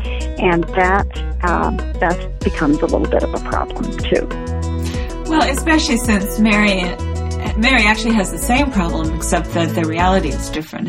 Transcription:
0.00 0.30 B1 loud
0.05 0.19 B3 medium
0.05 shaker soft
0.20 0.66 D#4 medium
0.20 shaker medium
0.35 0.78 F#1 medium
0.35 shaker soft
0.52 cross-stick medium
0.52 shaker soft
0.63 cross-stick medium
0.68 0.82 B3 medium
0.68 shaker soft
0.73 cross-stick medium
0.83 1.08 B1 medium
0.83 0.99 G#3 medium
0.83 shaker medium
0.99 kick medium
0.99 shaker soft
1.14 1.56 B1 loud
1.14 1.30 D#3 medium
1.14 shaker soft
1.31 shaker soft
1.42 shaker soft
1.47 1.62 G#3 loud
1.47 shaker medium
1.62 1.95 B1 medium
1.62 1.77 F#4 medium
1.62 shaker soft
1.79 1.93 D#4 medium
1.79 cross-stick medium
1.79 shaker soft
1.94 2.36 F#1 medium
1.94 2.08 B3 medium
1.94 shaker soft
2.00 shaker soft
2.05 shaker soft
2.10 2.24 F#3 loud
2.10 shaker medium
2.21 shaker soft
2.41 2.83 E1 loud
2.41 7.47 E3 medium
2.41 2.72 E3 medium
2.41 10.56 B4 medium
2.41 10.56 B5 medium
2.41 kick loud
2.41 crash loud
2.41 shaker soft
2.54 8.24 B3 medium
2.54 open hi-hat soft
2.54 shaker soft
2.73 3.03 E4 medium
2.73 shaker medium
2.89 3.31 B1 medium
2.89 open hi-hat medium
2.89 shaker soft
3.04 3.14 B3 medium
3.04 cross-stick loud
3.04 shaker soft
3.20 3.35 E4 medium
3.20 10.56 E5 medium
3.20 open hi-hat soft
3.36 3.61 E1 medium
3.36 3.82 F#4 medium
3.36 shaker medium
3.48 9.49 F#4 medium
3.48 kick medium
3.48 open hi-hat medium
3.48 shaker soft
3.68 4.10 E1 medium
3.68 shaker soft
3.76 shaker soft
3.83 3.98 E4 medium
3.83 open hi-hat soft
3.83 shaker soft
3.92 shaker soft
3.99 4.14 B3 medium
3.99 kick loud
3.99 shaker medium
4.15 4.40 E1 loud
4.15 open hi-hat medium
4.15 shaker soft
4.31 4.61 E3 medium
4.31 cross-stick medium
4.31 shaker soft
4.47 4.89 E2 loud
4.47 open hi-hat soft
4.47 shaker soft
4.63 4.93 E4 medium
4.63 shaker medium
4.78 shaker soft
4.94 5.36 E1 loud
4.94 5.03 B3 medium
4.94 kick loud
4.94 open hi-hat medium
4.94 shaker soft
5.09 5.24 E4 medium
5.09 open hi-hat soft
5.09 shaker soft
5.25 5.71 F#4 medium
5.25 shaker medium
5.41 5.83 B1 medium
5.41 open hi-hat medium
5.41 shaker soft
5.57 cross-stick loud
5.57 shaker soft
5.73 5.87 E4 medium
5.73 open hi-hat soft
5.88 6.14 E1 loud
5.88 6.04 B3 medium
5.88 shaker medium
6.04 kick loud
6.04 open hi-hat medium
6.13 shaker soft
6.20 6.62 E1 loud
6.20 6.50 E3 medium
6.20 shaker soft
6.36 open hi-hat soft
6.36 shaker soft
6.52 6.82 E4 medium
6.52 shaker medium
6.68 6.92 E1 medium
6.68 open hi-hat soft
6.68 shaker soft
6.83 6.92 B3 medium
6.83 cross-stick medium
6.83 shaker soft
6.99 7.41 E2 medium
6.99 7.13 E4 medium
6.99 open hi-hat soft
6.99 shaker soft
7.15 7.47 F#4 medium
7.15 shaker medium
7.31 open hi-hat medium
7.31 shaker soft
7.46 7.88 A1 loud
7.46 10.56 A2 medium
7.46 kick loud
7.46 shaker soft
7.62 7.77 C#4 medium
7.62 10.56 C#5 medium
7.62 open hi-hat soft
7.62 shaker soft
7.73 10.56 A3 medium
7.79 7.93 A3 medium
7.79 shaker medium
7.94 8.36 E1 medium
7.94 open hi-hat soft
7.94 shaker soft
8.10 8.40 C#3 medium
8.10 cross-stick loud
8.10 shaker soft
8.26 open hi-hat soft
8.41 8.66 A1 loud
8.41 8.72 C#4 medium
8.41 shaker medium
8.57 kick medium
8.57 open hi-hat soft
8.57 shaker soft
8.73 9.15 A1 medium
8.73 8.82 A3 medium
8.73 shaker soft
8.89 9.03 C#4 medium
8.89 open hi-hat soft
8.89 shaker soft
9.04 9.50 E4 medium
9.04 kick loud
9.04 shaker medium
9.20 9.45 A1 loud
9.20 open hi-hat soft
9.20 shaker soft
9.29 open hi-hat soft
9.36 cross-stick loud
9.36 open hi-hat soft
9.36 shaker soft
9.44 open hi-hat soft
9.52 9.94 A2 loud
9.52 9.66 C#4 medium
9.52 open hi-hat soft
9.60 shaker soft
9.68 9.83 A3 medium
9.68 shaker medium
9.84 open hi-hat medium
9.84 shaker soft
9.99 10.41 A1 loud
9.99 10.29 C#3 medium
9.99 kick loud
9.99 shaker soft
10.15 open hi-hat soft
10.15 shaker soft
10.19 open hi-hat soft
10.23 open hi-hat soft
10.27 open hi-hat soft
10.31 10.56 C#4 medium
10.31 open hi-hat soft
10.31 shaker medium
10.35 open hi-hat soft
10.39 open hi-hat soft
10.43 10.56 E1 medium
10.43 open hi-hat soft
10.47 open hi-hat soft
10.47 shaker soft
10.51 shaker soft

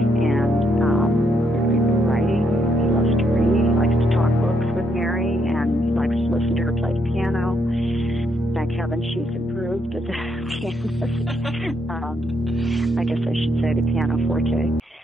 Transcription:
0.00 4.76 D#2 medium
0.00 4.76 A#2 medium
0.00 4.81 G#3 medium
0.00 4.79 A#3 medium
0.00 4.79 D#4 medium
0.00 4.81 G#4 medium
0.00 4.77 F5 medium
4.77 14.80 D#2 medium
4.77 14.80 A#2 medium

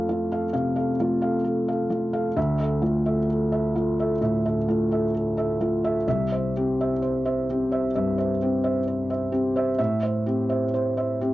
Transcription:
0.00 0.49 F2 medium
0.00 0.09 A3 soft
0.00 0.09 F4 soft
0.00 0.32 A4 soft
0.00 0.32 F5 medium
0.09 0.45 A3 soft
0.09 0.45 F4 medium
0.32 0.51 A4 soft
0.32 0.52 F5 medium
0.53 0.89 C3 medium
0.53 0.75 F5 medium
0.76 0.96 A4 soft
0.76 0.96 F5 soft
1.00 1.36 A3 soft
1.00 1.36 F4 medium
1.21 1.42 A4 soft
1.21 1.42 F5 medium
1.44 1.67 A4 soft
1.68 1.89 A4 soft
1.68 1.89 F5 soft
1.90 2.27 A3 soft
1.90 2.27 F4 soft
2.13 2.34 A4 medium
2.13 2.34 F5 medium
2.36 4.17 D2 medium
2.36 2.59 E5 medium
2.60 2.80 A4 soft
2.60 2.81 E5 soft
2.82 3.19 A3 soft
2.82 3.19 F4 soft
3.06 3.26 A4 soft
3.06 3.27 E5 medium
3.30 3.51 A4 soft
3.52 3.73 A4 soft
3.52 3.73 E5 medium
3.76 4.12 A3 soft
3.76 4.12 F4 soft
3.99 4.19 A4 soft
3.99 4.20 E5 medium
4.21 4.58 A2 soft
4.21 4.44 E5 medium
4.46 4.66 A4 soft
4.46 4.66 E5 soft
4.68 5.05 A3 soft
4.68 5.05 F4 soft
4.91 5.11 A4 medium
4.91 5.12 E5 medium
5.14 5.36 A4 soft
5.37 5.57 A4 soft
5.37 5.58 E5 medium
5.60 5.97 A3 soft
5.60 5.97 F4 soft
5.84 6.04 A4 medium
5.84 6.04 E5 medium
6.08 7.89 C2 medium
6.08 6.31 E5 medium
6.32 6.52 C5 soft
6.32 6.52 E5 soft
6.57 6.92 C4 medium
6.57 6.92 G4 medium
6.81 6.99 C5 soft
6.81 6.99 E5 medium
7.02 7.24 C5 medium
7.25 7.45 C5 medium
7.25 7.45 E5 medium
7.50 7.85 C4 soft
7.50 7.85 G4 medium
7.72 7.91 C5 medium
7.72 7.92 E5 medium
7.96 8.31 G2 medium
7.96 8.17 E5 medium
8.18 8.38 C5 soft
8.18 8.38 E5 medium
8.42 8.78 C4 soft
8.42 8.78 G4 soft
8.64 8.84 C5 medium
8.64 8.84 E5 medium
8.87 9.08 C5 soft
9.10 9.30 C5 soft
9.10 9.30 E5 medium
9.32 9.69 C4 soft
9.32 9.69 G4 medium
9.56 9.77 C5 medium
9.56 9.77 E5 medium
9.78 11.34 A2 medium
9.78 10.01 E5 medium
10.03 10.24 C5 medium
10.03 10.24 E5 soft
10.26 10.64 C4 medium
10.26 10.64 G4 medium
10.49 10.71 C5 medium
10.49 10.71 E5 medium
10.74 10.96 C5 medium
10.97 11.19 C5 medium
10.97 11.19 E5 medium
11.21 11.34 C4 medium
11.21 11.34 G4 medium

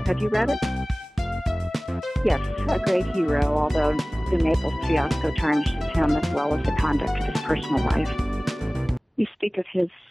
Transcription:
0.00 0.35 D5 medium
0.06 0.28 C2 loud
0.06 kick loud
0.06 closed hi-hat medium
0.20 closed hi-hat medium
0.34 0.56 C2 medium
0.34 0.41 E5 loud
0.34 closed hi-hat medium
0.48 1.01 G5 loud
0.48 closed hi-hat medium
0.62 0.84 C2 medium
0.62 snare loud
0.62 clap medium
0.76 closed hi-hat medium
0.90 kick medium
0.90 open hi-hat medium
1.04 closed hi-hat medium
1.18 1.40 F1 loud
1.18 1.47 F5 loud
1.18 kick loud
1.18 closed hi-hat medium
1.32 closed hi-hat soft
1.46 1.68 F1 medium
1.46 2.04 E5 loud
1.46 kick medium
1.46 closed hi-hat medium
1.60 closed hi-hat medium
1.74 snare loud
1.74 clap medium
1.88 1.99 F2 loud
1.88 closed hi-hat soft
2.02 2.31 C5 loud
2.02 open hi-hat medium
2.16 2.27 F#1 medium
2.16 kick loud
2.16 closed hi-hat soft
2.30 2.52 G1 loud
2.30 5.63 D3 medium
2.30 8.97 G3 medium
2.30 4.24 A3 medium
2.30 4.24 B3 medium
2.30 4.24 F#4 medium
2.30 2.65 D5 loud
2.30 kick loud
2.30 closed hi-hat medium
2.44 closed hi-hat soft
2.58 2.80 G1 loud
2.58 closed hi-hat medium
2.68 3.48 E5 loud
2.68 closed hi-hat medium
2.87 snare loud
2.87 clap medium
3.00 3.11 A1 medium
3.00 closed hi-hat medium
3.14 closed hi-hat medium
3.28 3.39 B1 medium
3.28 closed hi-hat medium
3.42 3.64 A1 medium
3.42 kick loud
3.42 closed hi-hat medium
3.56 closed hi-hat soft
3.70 3.92 G1 medium
3.70 4.54 B5 loud
3.70 kick medium
3.70 closed hi-hat medium
3.84 closed hi-hat medium
3.99 snare loud
3.99 clap medium
4.12 4.23 A1 loud
4.12 closed hi-hat medium
4.26 4.37 C2 medium
4.26 5.65 B3 medium
4.26 5.65 C4 medium
4.26 5.65 E4 medium
4.26 closed hi-hat medium
4.40 4.51 B1 medium
4.40 kick medium
4.40 closed hi-hat soft
4.54 4.76 C2 loud
4.54 4.84 B5 loud
4.54 kick loud
4.54 closed hi-hat medium
4.68 closed hi-hat soft
4.82 5.04 C2 loud
4.82 4.97 A5 loud
4.82 closed hi-hat medium
4.96 5.11 G5 medium
4.96 closed hi-hat medium
5.10 5.32 C2 medium
5.10 5.40 B5 loud
5.10 snare loud
5.10 clap medium
5.24 closed hi-hat medium
5.38 5.53 A5 loud
5.38 kick medium
5.38 closed hi-hat medium
5.52 5.79 G5 loud
5.52 closed hi-hat medium
5.66 5.88 F1 loud
5.66 8.72 A3 medium
5.66 6.77 C4 medium
5.66 6.77 E4 medium
5.66 6.78 F4 medium
5.66 kick loud
5.66 closed hi-hat medium
5.81 6.10 E5 loud
5.81 closed hi-hat soft
5.94 6.16 F1 medium
5.94 kick medium
5.94 closed hi-hat medium
6.09 6.38 F5 loud
6.09 closed hi-hat medium
6.22 6.34 F2 loud
6.22 snare loud
6.22 clap medium
6.37 6.66 G5 loud
6.37 closed hi-hat soft
6.51 6.62 C2 medium
6.51 closed hi-hat medium
6.65 6.76 F#1 loud
6.65 6.78 A5 medium
6.65 kick medium
6.65 closed hi-hat soft
6.78 7.01 G1 loud
6.78 8.73 D3 medium
6.78 8.97 B3 medium
6.78 8.73 F#4 medium
6.78 7.05 B5 loud
6.78 kick loud
6.78 closed hi-hat medium
6.93 closed hi-hat soft
7.07 7.29 G1 loud
7.07 7.21 F#5 loud
7.07 closed hi-hat medium
7.21 7.35 G5 medium
7.21 closed hi-hat medium
7.35 7.47 A5 loud
7.35 snare loud
7.35 clap medium
7.49 7.60 A1 medium
7.49 closed hi-hat medium
7.63 7.78 B5 medium
7.63 closed hi-hat medium
7.77 7.88 B1 loud
7.77 8.06 G5 loud
7.77 closed hi-hat medium
7.91 8.13 A1 medium
7.91 kick loud
7.91 closed hi-hat medium
8.05 8.85 D5 medium
8.05 closed hi-hat soft
8.18 8.41 G1 medium
8.18 kick medium
8.18 closed hi-hat medium
8.33 closed hi-hat medium
8.47 snare loud
8.47 clap medium
8.61 8.72 A1 loud
8.61 closed hi-hat medium
8.75 8.86 C2 loud
8.75 8.97 C3 medium
8.75 8.97 E3 medium
8.75 8.97 D4 medium
8.75 closed hi-hat medium
8.89 8.97 B1 medium
8.89 kick medium
8.89 closed hi-hat soft

